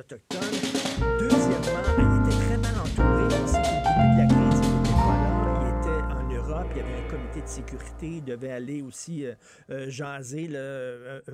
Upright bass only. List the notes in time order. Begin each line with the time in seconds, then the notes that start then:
0.97 A#1
1.86 D#2
1.98 G#1
2.75 A#1
2.86 A1
2.97 A#1
3.96 F1
4.95 A#1